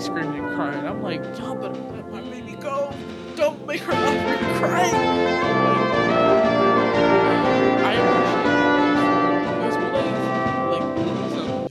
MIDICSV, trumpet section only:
0, 0, Header, 1, 2, 480
1, 0, Start_track
1, 0, Key_signature, -1, "major"
1, 0, Tempo, 336134
1, 1262, Time_signature, 6, 3, 24, 8
1, 16668, End_track
2, 0, Start_track
2, 0, Title_t, "Trumpet section"
2, 0, Program_c, 0, 61
2, 0, Note_on_c, 0, 67, 79
2, 280, Note_on_c, 0, 69, 78
2, 293, Note_off_c, 0, 67, 0
2, 393, Note_off_c, 0, 69, 0
2, 533, Note_on_c, 0, 71, 78
2, 984, Note_off_c, 0, 71, 0
2, 1013, Note_on_c, 0, 69, 60
2, 1124, Note_off_c, 0, 69, 0
2, 1254, Note_on_c, 0, 67, 72
2, 1364, Note_off_c, 0, 67, 0
2, 1491, Note_on_c, 0, 65, 60
2, 1944, Note_off_c, 0, 65, 0
2, 1974, Note_on_c, 0, 69, 61
2, 2220, Note_off_c, 0, 69, 0
2, 2224, Note_on_c, 0, 67, 50
2, 2706, Note_off_c, 0, 67, 0
2, 2715, Note_on_c, 0, 65, 52
2, 5118, Note_off_c, 0, 65, 0
2, 5361, Note_on_c, 0, 67, 73
2, 5579, Note_off_c, 0, 67, 0
2, 5590, Note_on_c, 0, 69, 114
2, 6037, Note_off_c, 0, 69, 0
2, 6069, Note_on_c, 0, 70, 121
2, 6177, Note_off_c, 0, 70, 0
2, 6307, Note_on_c, 0, 72, 106
2, 6755, Note_off_c, 0, 72, 0
2, 6774, Note_on_c, 0, 70, 109
2, 7019, Note_on_c, 0, 69, 127
2, 7021, Note_off_c, 0, 70, 0
2, 7470, Note_off_c, 0, 69, 0
2, 7498, Note_on_c, 0, 72, 127
2, 7726, Note_off_c, 0, 72, 0
2, 7736, Note_on_c, 0, 74, 127
2, 8209, Note_on_c, 0, 72, 127
2, 8222, Note_off_c, 0, 74, 0
2, 8446, Note_on_c, 0, 74, 127
2, 8458, Note_off_c, 0, 72, 0
2, 8679, Note_off_c, 0, 74, 0
2, 8688, Note_on_c, 0, 76, 127
2, 9177, Note_off_c, 0, 76, 0
2, 9185, Note_on_c, 0, 74, 127
2, 9631, Note_off_c, 0, 74, 0
2, 9662, Note_on_c, 0, 72, 127
2, 9897, Note_on_c, 0, 70, 127
2, 9904, Note_off_c, 0, 72, 0
2, 10347, Note_off_c, 0, 70, 0
2, 10367, Note_on_c, 0, 69, 127
2, 10615, Note_off_c, 0, 69, 0
2, 10620, Note_on_c, 0, 67, 127
2, 11067, Note_off_c, 0, 67, 0
2, 11088, Note_on_c, 0, 65, 127
2, 11199, Note_off_c, 0, 65, 0
2, 11336, Note_on_c, 0, 67, 127
2, 11785, Note_off_c, 0, 67, 0
2, 11809, Note_on_c, 0, 69, 127
2, 12048, Note_on_c, 0, 71, 127
2, 12055, Note_off_c, 0, 69, 0
2, 12500, Note_off_c, 0, 71, 0
2, 12529, Note_on_c, 0, 69, 117
2, 12757, Note_off_c, 0, 69, 0
2, 12771, Note_on_c, 0, 67, 120
2, 13221, Note_off_c, 0, 67, 0
2, 13260, Note_on_c, 0, 74, 117
2, 13368, Note_off_c, 0, 74, 0
2, 13499, Note_on_c, 0, 71, 102
2, 13607, Note_off_c, 0, 71, 0
2, 13725, Note_on_c, 0, 69, 99
2, 14177, Note_off_c, 0, 69, 0
2, 14213, Note_on_c, 0, 67, 103
2, 16316, Note_off_c, 0, 67, 0
2, 16668, End_track
0, 0, End_of_file